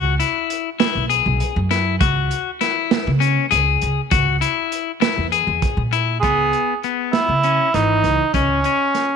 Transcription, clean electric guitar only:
0.00 0.14 F#4 loud
0.20 0.69 E4 medium
0.80 1.04 E4 medium
1.10 1.59 G#4 medium
1.71 1.95 E4 medium
2.00 2.50 F#4 medium
2.61 3.10 E4 medium
3.20 3.45 C#4 medium
3.51 4.00 G#4 medium
4.11 4.36 F#4 medium
4.41 4.91 E4 medium
5.01 5.26 E4 medium
5.32 5.82 G#4 medium
5.93 6.17 E4 medium
6.24 6.73 B3 medium
6.84 7.33 B3 medium
7.44 7.68 C#4 medium
7.74 8.23 E3 medium
8.34 8.59 C#4 medium
8.65 9.14 C#4 medium

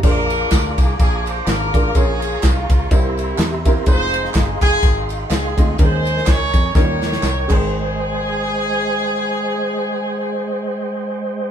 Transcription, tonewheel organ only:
0.03 2.88 G#4 medium
0.03 2.88 F5 medium
0.03 1.93 A#5 medium
0.03 1.93 D6 medium
1.96 3.86 A#5 medium
1.96 2.91 C#6 medium
2.92 3.87 G4 medium
2.92 3.86 E5 medium
2.92 5.77 C6 medium
3.88 5.77 G#4 medium
3.88 7.46 D#5 medium
3.88 5.77 F5 medium
5.79 6.74 A#4 medium
5.79 6.74 G#5 medium
6.75 7.49 A#4 medium
6.75 7.49 G5 medium
7.50 11.51 G#3 medium
7.50 11.51 C5 medium
7.50 11.51 D#5 medium
7.50 11.51 G5 medium

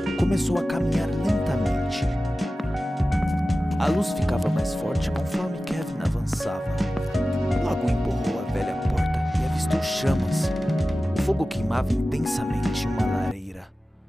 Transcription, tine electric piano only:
0.00 0.19 C#4 medium
0.00 0.22 F4 medium
0.00 0.20 F#4 medium
0.00 0.21 A#4 medium
0.19 1.25 A#3 medium
0.19 1.25 B3 medium
0.19 1.25 C#4 medium
0.19 1.25 F#4 medium
0.55 1.31 C#5 medium
1.27 1.44 D#5 medium
1.66 2.35 F5 loud
2.74 3.10 F#5 loud
3.12 3.65 F3 medium
3.12 3.64 F#3 medium
3.12 3.64 G#3 medium
3.12 3.64 C#4 medium
3.12 3.87 F#5 loud
3.84 4.60 D#5 medium
4.57 5.63 C#5 medium
6.40 7.16 C#5 medium
7.14 8.94 A#3 medium
7.14 8.94 B3 medium
7.14 8.94 C#4 soft
7.14 8.94 F#4 medium
7.14 7.48 D#5 medium
7.51 8.20 F5 loud
8.61 8.96 F#5 medium
8.98 9.73 F#5 loud
9.70 10.46 D#5 loud
10.07 11.86 F#3 medium
10.07 11.86 G#3 medium
10.07 11.86 C#4 medium
10.07 11.87 F4 medium
10.43 11.49 C#5 loud
11.89 12.99 A#3 medium
11.89 12.99 B3 medium
11.89 12.99 C#4 medium
11.89 13.00 F#4 medium
12.26 13.02 G#5 loud
12.99 13.31 A#3 soft
12.99 13.31 B3 soft
12.99 13.31 C#4 soft
12.99 13.31 F#4 medium
12.99 13.31 F#5 loud

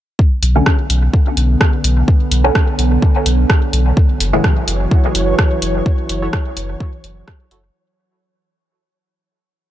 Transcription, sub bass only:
0.43 0.62 B1 medium
0.90 1.09 B1 medium
1.37 1.56 B1 medium
1.84 2.03 B1 medium
2.31 2.51 B1 loud
2.79 2.98 B1 medium
3.26 3.45 B1 medium
3.73 3.92 B1 medium
4.20 4.40 F#1 loud
4.68 4.87 F#1 medium
5.15 5.34 F#1 medium
5.62 5.81 F#1 medium
6.10 6.29 F#1 loud
6.57 6.76 F#1 medium
7.04 7.23 F#1 medium
7.51 7.70 F#1 medium

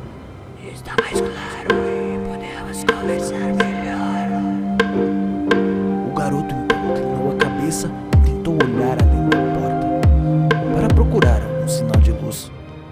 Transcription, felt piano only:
1.12 1.20 G3 medium
1.12 1.21 F4 medium
1.12 1.22 A#4 medium
1.66 2.99 G3 medium
1.70 3.01 F4 medium
1.74 3.03 A#4 medium
3.01 4.89 G3 medium
3.01 4.91 F4 medium
3.08 4.93 C5 medium
4.93 5.01 G3 medium
4.93 5.02 F4 medium
4.97 5.03 A#4 medium
5.47 6.79 G3 medium
5.51 6.82 F4 medium
5.55 6.84 A#4 medium
6.81 8.10 G3 medium
6.81 8.12 F4 medium
6.89 8.14 C5 medium
8.73 8.81 D#3 medium
8.73 8.82 C4 medium
8.73 8.83 G4 medium
9.27 10.60 D#3 medium
9.32 10.62 C4 medium
9.36 10.64 G4 medium
10.62 11.91 D#3 medium
10.66 11.93 C4 medium
10.66 11.95 A#4 medium

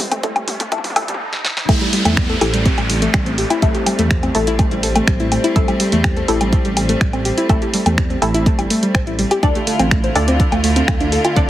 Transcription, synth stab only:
0.00 0.22 A3 medium
0.00 0.22 E4 medium
0.00 0.22 A4 loud
0.23 0.70 A3 medium
0.23 0.70 E4 medium
0.23 0.70 A4 loud
0.72 0.94 A3 medium
0.72 0.94 E4 medium
0.72 0.94 A4 loud
0.96 1.18 A3 loud
0.96 1.18 E4 medium
0.96 1.18 A4 loud
1.69 2.39 A3 medium
1.69 2.39 E4 medium
1.69 2.39 A4 loud
2.41 3.60 A3 medium
2.41 3.59 E4 medium
2.41 3.60 A4 medium
3.62 4.32 A3 loud
3.62 4.32 E4 medium
3.62 4.32 A4 loud
4.35 5.53 A3 medium
4.35 5.53 E4 medium
4.35 5.53 A4 medium
5.56 6.26 A3 medium
5.56 6.26 E4 medium
5.56 6.26 A4 loud
6.28 7.47 A3 medium
6.28 7.47 E4 medium
6.28 7.47 A4 medium
7.49 8.19 A3 loud
7.49 8.19 E4 medium
7.49 8.19 A4 loud
8.22 9.40 A3 medium
8.22 9.40 E4 medium
8.22 9.40 A4 medium
9.43 10.13 D4 medium
9.43 10.13 A4 medium
9.43 10.13 D5 loud
10.16 11.34 D4 medium
10.16 11.34 A4 medium
10.16 11.34 D5 medium
11.36 11.49 D4 medium
11.36 11.49 A4 medium
11.36 11.49 D5 loud

